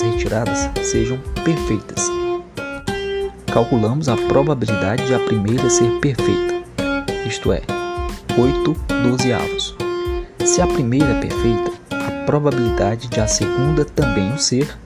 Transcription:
0, 0, Header, 1, 2, 480
1, 0, Start_track
1, 0, Tempo, 603015
1, 606, Time_signature, 7, 3, 24, 8
1, 11594, End_track
2, 0, Start_track
2, 0, Title_t, "Twelve-string acoustic guitar"
2, 0, Program_c, 0, 25
2, 0, Note_on_c, 0, 65, 70
2, 185, Note_off_c, 0, 65, 0
2, 366, Note_on_c, 0, 61, 69
2, 515, Note_off_c, 0, 61, 0
2, 604, Note_on_c, 0, 67, 87
2, 902, Note_off_c, 0, 67, 0
2, 1084, Note_on_c, 0, 65, 68
2, 1382, Note_off_c, 0, 65, 0
2, 1566, Note_on_c, 0, 65, 68
2, 1863, Note_off_c, 0, 65, 0
2, 2047, Note_on_c, 0, 61, 62
2, 2195, Note_off_c, 0, 61, 0
2, 2291, Note_on_c, 0, 67, 82
2, 2586, Note_off_c, 0, 67, 0
2, 2768, Note_on_c, 0, 65, 73
2, 3065, Note_off_c, 0, 65, 0
2, 3246, Note_on_c, 0, 65, 68
2, 3543, Note_off_c, 0, 65, 0
2, 3727, Note_on_c, 0, 61, 73
2, 3875, Note_off_c, 0, 61, 0
2, 3963, Note_on_c, 0, 67, 85
2, 4261, Note_off_c, 0, 67, 0
2, 4442, Note_on_c, 0, 65, 75
2, 4740, Note_off_c, 0, 65, 0
2, 4923, Note_on_c, 0, 65, 79
2, 5221, Note_off_c, 0, 65, 0
2, 5400, Note_on_c, 0, 61, 71
2, 5549, Note_off_c, 0, 61, 0
2, 5636, Note_on_c, 0, 67, 84
2, 5935, Note_off_c, 0, 67, 0
2, 6119, Note_on_c, 0, 65, 67
2, 6418, Note_off_c, 0, 65, 0
2, 6601, Note_on_c, 0, 65, 74
2, 6899, Note_off_c, 0, 65, 0
2, 7079, Note_on_c, 0, 61, 72
2, 7229, Note_off_c, 0, 61, 0
2, 7316, Note_on_c, 0, 67, 85
2, 7616, Note_off_c, 0, 67, 0
2, 7799, Note_on_c, 0, 65, 71
2, 8097, Note_off_c, 0, 65, 0
2, 8278, Note_on_c, 0, 65, 73
2, 8577, Note_off_c, 0, 65, 0
2, 8757, Note_on_c, 0, 61, 73
2, 8907, Note_off_c, 0, 61, 0
2, 8997, Note_on_c, 0, 65, 76
2, 9296, Note_off_c, 0, 65, 0
2, 9481, Note_on_c, 0, 61, 62
2, 9779, Note_off_c, 0, 61, 0
2, 9962, Note_on_c, 0, 65, 66
2, 10260, Note_off_c, 0, 65, 0
2, 10442, Note_on_c, 0, 63, 62
2, 10591, Note_off_c, 0, 63, 0
2, 10680, Note_on_c, 0, 65, 77
2, 10978, Note_off_c, 0, 65, 0
2, 11159, Note_on_c, 0, 61, 65
2, 11458, Note_off_c, 0, 61, 0
2, 11594, End_track
0, 0, End_of_file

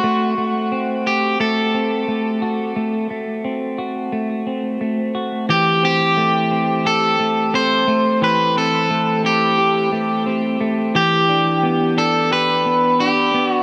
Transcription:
0, 0, Header, 1, 3, 480
1, 0, Start_track
1, 0, Tempo, 681818
1, 26, Time_signature, 4, 2, 24, 8
1, 9589, End_track
2, 0, Start_track
2, 0, Title_t, "Clean electric guitar"
2, 0, Program_c, 0, 27
2, 0, Note_on_c, 0, 66, 75
2, 750, Note_off_c, 0, 66, 0
2, 753, Note_on_c, 0, 67, 77
2, 987, Note_off_c, 0, 67, 0
2, 990, Note_on_c, 0, 69, 79
2, 3360, Note_off_c, 0, 69, 0
2, 3874, Note_on_c, 0, 67, 87
2, 4109, Note_off_c, 0, 67, 0
2, 4118, Note_on_c, 0, 67, 86
2, 4831, Note_off_c, 0, 67, 0
2, 4834, Note_on_c, 0, 69, 99
2, 5314, Note_off_c, 0, 69, 0
2, 5317, Note_on_c, 0, 72, 98
2, 5797, Note_off_c, 0, 72, 0
2, 5800, Note_on_c, 0, 71, 99
2, 6037, Note_off_c, 0, 71, 0
2, 6040, Note_on_c, 0, 69, 98
2, 6485, Note_off_c, 0, 69, 0
2, 6519, Note_on_c, 0, 67, 79
2, 6965, Note_off_c, 0, 67, 0
2, 7717, Note_on_c, 0, 67, 96
2, 8404, Note_off_c, 0, 67, 0
2, 8435, Note_on_c, 0, 69, 93
2, 8674, Note_off_c, 0, 69, 0
2, 8677, Note_on_c, 0, 71, 107
2, 9152, Note_off_c, 0, 71, 0
2, 9155, Note_on_c, 0, 67, 90
2, 9499, Note_off_c, 0, 67, 0
2, 9499, Note_on_c, 0, 66, 90
2, 9589, Note_off_c, 0, 66, 0
2, 9589, End_track
3, 0, Start_track
3, 0, Title_t, "Clean electric guitar"
3, 0, Program_c, 1, 27
3, 0, Note_on_c, 1, 60, 53
3, 26, Note_on_c, 1, 57, 79
3, 262, Note_off_c, 1, 57, 0
3, 265, Note_on_c, 1, 57, 53
3, 503, Note_off_c, 1, 60, 0
3, 506, Note_on_c, 1, 60, 54
3, 983, Note_off_c, 1, 57, 0
3, 985, Note_on_c, 1, 57, 61
3, 1224, Note_off_c, 1, 60, 0
3, 1227, Note_on_c, 1, 60, 53
3, 1462, Note_off_c, 1, 57, 0
3, 1465, Note_on_c, 1, 57, 58
3, 1703, Note_on_c, 1, 66, 59
3, 1942, Note_off_c, 1, 57, 0
3, 1945, Note_on_c, 1, 57, 72
3, 2183, Note_off_c, 1, 57, 0
3, 2186, Note_on_c, 1, 57, 54
3, 2422, Note_off_c, 1, 60, 0
3, 2425, Note_on_c, 1, 60, 55
3, 2656, Note_off_c, 1, 66, 0
3, 2664, Note_on_c, 1, 66, 61
3, 2900, Note_off_c, 1, 57, 0
3, 2903, Note_on_c, 1, 57, 61
3, 3142, Note_off_c, 1, 60, 0
3, 3145, Note_on_c, 1, 60, 54
3, 3383, Note_off_c, 1, 57, 0
3, 3385, Note_on_c, 1, 57, 56
3, 3615, Note_off_c, 1, 66, 0
3, 3624, Note_on_c, 1, 66, 61
3, 3864, Note_on_c, 1, 52, 81
3, 3865, Note_off_c, 1, 66, 0
3, 3868, Note_on_c, 1, 67, 70
3, 4101, Note_off_c, 1, 60, 0
3, 4104, Note_on_c, 1, 60, 61
3, 4342, Note_off_c, 1, 57, 0
3, 4345, Note_on_c, 1, 57, 63
3, 4576, Note_off_c, 1, 60, 0
3, 4584, Note_on_c, 1, 60, 57
3, 4821, Note_off_c, 1, 67, 0
3, 4823, Note_on_c, 1, 67, 70
3, 5056, Note_off_c, 1, 57, 0
3, 5064, Note_on_c, 1, 57, 58
3, 5298, Note_off_c, 1, 60, 0
3, 5306, Note_on_c, 1, 60, 60
3, 5536, Note_off_c, 1, 57, 0
3, 5544, Note_on_c, 1, 57, 65
3, 5781, Note_off_c, 1, 52, 0
3, 5784, Note_on_c, 1, 52, 83
3, 5785, Note_off_c, 1, 67, 0
3, 5788, Note_on_c, 1, 67, 67
3, 6016, Note_off_c, 1, 60, 0
3, 6024, Note_on_c, 1, 60, 60
3, 6259, Note_off_c, 1, 57, 0
3, 6268, Note_on_c, 1, 57, 63
3, 6496, Note_off_c, 1, 60, 0
3, 6504, Note_on_c, 1, 60, 58
3, 6743, Note_off_c, 1, 67, 0
3, 6746, Note_on_c, 1, 67, 65
3, 6977, Note_off_c, 1, 57, 0
3, 6986, Note_on_c, 1, 57, 59
3, 7217, Note_off_c, 1, 60, 0
3, 7226, Note_on_c, 1, 60, 62
3, 7458, Note_off_c, 1, 57, 0
3, 7466, Note_on_c, 1, 57, 63
3, 7704, Note_off_c, 1, 52, 0
3, 7707, Note_on_c, 1, 52, 83
3, 7709, Note_off_c, 1, 67, 0
3, 7712, Note_on_c, 1, 67, 74
3, 7754, Note_off_c, 1, 57, 0
3, 7754, Note_off_c, 1, 60, 0
3, 7948, Note_on_c, 1, 62, 63
3, 8187, Note_on_c, 1, 59, 63
3, 8418, Note_off_c, 1, 62, 0
3, 8427, Note_on_c, 1, 62, 61
3, 8666, Note_off_c, 1, 67, 0
3, 8669, Note_on_c, 1, 67, 68
3, 8902, Note_off_c, 1, 59, 0
3, 8910, Note_on_c, 1, 59, 58
3, 9144, Note_off_c, 1, 62, 0
3, 9152, Note_on_c, 1, 62, 61
3, 9384, Note_off_c, 1, 59, 0
3, 9392, Note_on_c, 1, 59, 64
3, 9589, Note_off_c, 1, 52, 0
3, 9589, Note_off_c, 1, 59, 0
3, 9589, Note_off_c, 1, 62, 0
3, 9589, Note_off_c, 1, 67, 0
3, 9589, End_track
0, 0, End_of_file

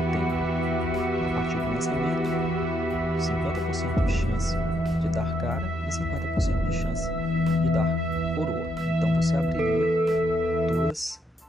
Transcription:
0, 0, Header, 1, 6, 480
1, 0, Start_track
1, 0, Key_signature, 1, "minor"
1, 0, Tempo, 500000
1, 10469, End_track
2, 0, Start_track
2, 0, Title_t, "Synth texture"
2, 0, Program_c, 0, 99
2, 0, Note_on_c, 0, 76, 75
2, 3780, Note_off_c, 0, 76, 0
2, 3792, Note_on_c, 0, 76, 76
2, 10469, Note_off_c, 0, 76, 0
2, 10469, End_track
3, 0, Start_track
3, 0, Title_t, "Bronze metallophone"
3, 0, Program_c, 1, 11
3, 9209, Note_on_c, 1, 69, 73
3, 10469, Note_off_c, 1, 69, 0
3, 10469, End_track
4, 0, Start_track
4, 0, Title_t, "Cello section"
4, 0, Program_c, 2, 48
4, 0, Note_on_c, 2, 52, 59
4, 0, Note_on_c, 2, 59, 61
4, 0, Note_on_c, 2, 66, 66
4, 0, Note_on_c, 2, 67, 59
4, 3810, Note_off_c, 2, 67, 0
4, 3811, Note_off_c, 2, 59, 0
4, 3812, Note_off_c, 2, 52, 0
4, 3819, Note_off_c, 2, 66, 0
4, 10469, End_track
5, 0, Start_track
5, 0, Title_t, "Synth drone"
5, 0, Program_c, 3, 95
5, 0, Note_on_c, 3, 40, 72
5, 0, Note_on_c, 3, 52, 65
5, 3790, Note_off_c, 3, 40, 0
5, 3796, Note_off_c, 3, 52, 0
5, 3802, Note_on_c, 3, 40, 69
5, 3808, Note_on_c, 3, 52, 74
5, 10469, Note_off_c, 3, 40, 0
5, 10469, Note_off_c, 3, 52, 0
5, 10469, End_track
6, 0, Start_track
6, 0, Title_t, "Impact"
6, 0, Program_c, 4, 103
6, 3808, Note_on_c, 4, 60, 66
6, 4042, Note_off_c, 4, 60, 0
6, 6116, Note_on_c, 4, 60, 52
6, 6349, Note_off_c, 4, 60, 0
6, 10469, End_track
0, 0, End_of_file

